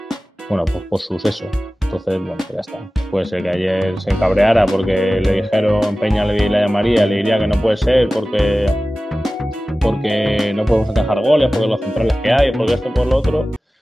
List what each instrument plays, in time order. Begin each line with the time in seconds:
Already playing: clean electric guitar E4 F#4 B4
0.10 snare, clap, closed hi-hat
0.25 muted clean electric guitar stroke
0.39 clean electric guitar E4 F#4 B4, closed hi-hat
0.54 muted clean electric guitar stroke
0.67 clean electric guitar E4 F#4 B4, kick, closed hi-hat
0.83 muted clean electric guitar stroke
0.95 muted clean electric guitar stroke, closed hi-hat
1.11 clean electric guitar E4 F#4 B4
1.24 muted clean electric guitar stroke, snare, clap, closed hi-hat
1.39 clean electric guitar E4 F#4 C#5
1.53 clean electric guitar E4 F#4 C#5, kick, closed hi-hat
1.68 muted clean electric guitar stroke
1.81 clean electric guitar C#4 D#4 A#4, kick, closed hi-hat
1.97 muted clean electric guitar stroke
2.10 clean electric guitar C#4 D#4 A#4, closed hi-hat
2.25 clean electric guitar C#4 D#4 A#4
2.39 snare, clap, closed hi-hat
2.54 muted clean electric guitar stroke
2.67 clean electric guitar C#4 D#4 A#4, closed hi-hat
2.82 muted clean electric guitar stroke
2.96 clean electric guitar C#4 D#4 A#4, kick, snare
3.11 muted clean electric guitar stroke
3.24 muted clean electric guitar stroke, high tom
3.40 clean electric guitar C#4 D#4 A#4, high tom
3.53 muted clean electric guitar stroke, mid tom
3.68 clean electric guitar C#4 D#4 B4
3.81 clean electric guitar C#4 D#4 B4, floor tom
3.97 muted clean electric guitar stroke, floor tom
4.10 fm bass G#1, clean electric guitar B3 F#4 A#4, tine electric piano B3 D#4 F#4 A#4, kick, crash
4.25 muted clean electric guitar stroke
4.38 clean electric guitar B3 F#4 A#4, closed hi-hat
4.54 fm bass F#1, clean electric guitar B3 F#4 A#4
4.67 tine electric piano B3 D#4 F#4 B4, snare, clap, closed hi-hat
4.83 fm bass G#1, muted clean electric guitar stroke
4.96 clean electric guitar B3 F#4 A#4, synth bell B4, closed hi-hat
5.11 fm bass G#1, muted clean electric guitar stroke
5.25 fm bass G#2, clean electric guitar B3 F#4 A#4, synth bell C#5, kick, closed hi-hat
5.40 muted clean electric guitar stroke
5.53 tine electric piano B3 D#4 F#4 B4, synth bell D#5, muted clean electric guitar stroke, closed hi-hat
5.68 fm bass G#1, clean electric guitar B3 F#4 A#4
5.82 muted clean electric guitar stroke, snare, clap, closed hi-hat
5.96 clean electric guitar B3 F#4 B4
6.05 synth bell G5
6.10 fm bass A1, clean electric guitar B3 F#4 B4, synth bell G#5, kick, open hi-hat
6.25 muted clean electric guitar stroke
6.38 fm bass G#1, clean electric guitar B3 F#4 A#4, tine electric piano B3 D#4 F#4 B4, synth bell F#5, kick, closed hi-hat
6.54 muted clean electric guitar stroke
6.67 clean electric guitar B3 F#4 A#4, synth bell F#5, closed hi-hat
6.82 fm bass G#1, clean electric guitar B3 F#4 A#4
6.96 fm bass G#2, tine electric piano B3 D#4 F#4 A#4, synth bell E5, snare, clap, closed hi-hat
7.11 muted clean electric guitar stroke
7.24 clean electric guitar B3 F#4 A#4, synth bell D#5, closed hi-hat
7.40 fm bass D#2, muted clean electric guitar stroke
7.53 clean electric guitar B3 F#4 A#4, kick, closed hi-hat
7.68 muted clean electric guitar stroke
7.81 fm bass B1, tine electric piano B3 D#4 F#4 G#4, muted clean electric guitar stroke, kick, closed hi-hat
7.97 clean electric guitar B3 F#4 A#4
8.10 muted clean electric guitar stroke, snare, clap, closed hi-hat
8.25 clean electric guitar B3 F#4 B4
8.38 fm bass C#2, tine electric piano C#4 E4 F#4 B4, clean electric guitar E4 F#4 C#5, kick, open hi-hat
8.54 muted clean electric guitar stroke
8.67 clean electric guitar E4 F#4 B4, synth bell E5, kick, closed hi-hat
8.83 muted clean electric guitar stroke
8.96 clean electric guitar E4 F#4 B4, closed hi-hat
9.11 fm bass D#2, clean electric guitar E4 F#4 B4
9.24 tine electric piano D#4 E4 F#4 B4, synth bell F#5, snare, clap, closed hi-hat
9.40 fm bass C#2, muted clean electric guitar stroke
9.53 clean electric guitar E4 F#4 B4, closed hi-hat
9.68 fm bass D#2, muted clean electric guitar stroke
9.81 fm bass C#3, clean electric guitar E4 F#4 B4, synth bell G#5, kick, closed hi-hat
9.97 muted clean electric guitar stroke
10.04 synth bell F#5
10.10 tine electric piano C#4 E4 F#4 B4, synth bell E5, muted clean electric guitar stroke, closed hi-hat
10.25 fm bass C#2, clean electric guitar E4 F#4 B4
10.39 snare, clap, closed hi-hat
10.54 clean electric guitar E4 F#4 C#5
10.67 fm bass C2, clean electric guitar E4 F#4 C#5, kick, open hi-hat
10.83 muted clean electric guitar stroke
10.95 fm bass B1, tine electric piano C#4 D#4 F#4 A#4, clean electric guitar C#4 D#4 A#4, synth bell C#5, kick, closed hi-hat
11.11 muted clean electric guitar stroke
11.24 clean electric guitar C#4 D#4 A#4, synth bell B4, closed hi-hat
11.40 fm bass B1, clean electric guitar C#4 D#4 A#4
11.52 fm bass B2, tine electric piano C#4 D#4 F#4 B4, synth bell C#5, snare, clap, closed hi-hat
11.69 muted clean electric guitar stroke
11.81 clean electric guitar C#4 D#4 A#4, synth bell D#5, open hi-hat
11.97 fm bass B1, muted clean electric guitar stroke
12.10 clean electric guitar C#4 D#4 A#4, synth bell F#5, kick, closed hi-hat
12.25 fm bass B2, muted clean electric guitar stroke
12.38 tine electric piano C#4 D#4 F#4 A#4, muted clean electric guitar stroke, kick, closed hi-hat
12.54 fm bass B2, clean electric guitar C#4 D#4 A#4
12.67 fm bass F#1, muted clean electric guitar stroke, snare, clap, closed hi-hat
12.82 clean electric guitar C#4 D#4 B4
12.96 fm bass A#1, clean electric guitar C#4 D#4 B4, kick, open hi-hat
13.11 fm bass A1, muted clean electric guitar stroke, kick
13.24 fm bass G#1, tine electric piano B3 D#4 F#4 A#4, clean electric guitar B3 F#4 A#4, kick, closed hi-hat, muted conga, low conga
13.39 muted clean electric guitar stroke
13.53 clean electric guitar B3, closed hi-hat